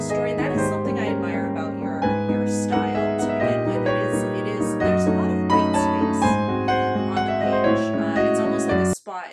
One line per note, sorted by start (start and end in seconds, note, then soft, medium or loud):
0.00 0.55 G#2 medium
0.00 0.37 D#3 soft
0.00 0.38 B3 soft
0.00 0.38 D#4 soft
0.00 0.11 G#4 medium
0.00 0.10 D#5 medium
0.00 0.11 E5 medium
0.10 0.46 G#4 medium
0.10 0.48 D#5 medium
0.37 0.59 D#3 soft
0.37 0.60 B3 soft
0.37 0.60 D#4 soft
0.46 0.60 C#5 medium
0.55 0.82 G#2 medium
0.55 1.07 C5 medium
0.59 1.05 G4 medium
0.84 1.28 G3 soft
0.84 1.28 A#3 soft
0.84 1.07 C#4 soft
1.07 1.32 C#4 soft
1.07 1.55 A#4 medium
1.33 1.77 G3 soft
1.33 1.77 A#3 soft
1.33 1.77 C#4 soft
1.81 2.03 G3 soft
1.81 2.03 A#3 soft
1.81 2.03 C#4 soft
2.02 2.28 G#2 medium
2.02 2.70 B4 medium
2.02 2.74 G#5 medium
2.28 2.71 G#3 soft
2.28 2.71 B3 soft
2.28 2.71 D#4 soft
2.72 3.17 G#3 soft
2.72 3.18 B3 soft
2.72 3.18 D#4 soft
2.72 2.96 A#4 medium
2.72 2.97 F#5 medium
2.95 3.19 G#4 medium
2.95 3.20 E5 medium
3.19 3.42 G#3 soft
3.19 3.42 B3 soft
3.19 3.42 D#4 soft
3.19 3.32 F#5 medium
3.29 3.42 E5 medium
3.40 3.65 A#2 medium
3.40 3.74 G4 medium
3.40 3.76 D#5 medium
3.65 4.08 G3 soft
3.65 4.08 A#3 soft
3.65 4.08 D#4 soft
3.75 3.88 B4 medium
3.86 4.54 G4 medium
3.86 4.57 C#5 medium
4.12 4.55 G3 soft
4.12 4.55 A#3 soft
4.12 4.55 D#4 medium
4.59 4.80 G3 soft
4.59 4.80 A#3 soft
4.59 4.80 D#4 medium
4.80 5.04 F#2 medium
4.80 5.47 F#4 medium
4.80 5.49 D#5 loud
5.06 5.48 A3 medium
5.06 5.48 C#4 soft
5.06 5.48 D#4 medium
5.50 5.96 A3 medium
5.50 5.97 C#4 medium
5.50 5.97 D#4 medium
5.50 5.74 D#5 medium
5.50 5.75 B5 loud
5.74 6.21 C#5 medium
5.74 6.23 A5 medium
6.00 6.22 A3 medium
6.00 6.22 C#4 medium
6.00 6.23 D#4 medium
6.22 6.47 G#2 medium
6.22 6.67 C5 medium
6.22 6.70 G#5 loud
6.47 6.91 G#3 medium
6.47 6.91 C4 medium
6.47 6.92 F#4 medium
6.68 7.15 C5 medium
6.68 7.15 F#5 loud
6.95 7.39 G#3 medium
6.95 7.39 C4 medium
6.95 7.39 F#4 medium
7.17 7.30 F#5 loud
7.28 7.42 E5 medium
7.40 7.65 G#3 soft
7.40 7.66 C4 medium
7.40 7.66 F#4 medium
7.40 7.54 D#5 medium
7.52 7.66 C5 medium
7.64 7.91 A2 medium
7.64 7.93 E4 medium
7.64 8.16 C#5 medium
7.93 8.40 G#3 soft
7.93 8.40 C#4 medium
7.93 8.41 E4 medium
8.16 8.66 F#4 medium
8.16 8.70 D#5 loud
8.44 8.68 G#3 soft
8.44 8.68 C#4 soft
8.44 8.68 E4 medium
8.69 8.93 F#2 medium
8.69 8.93 F#4 medium
8.69 8.93 D5 medium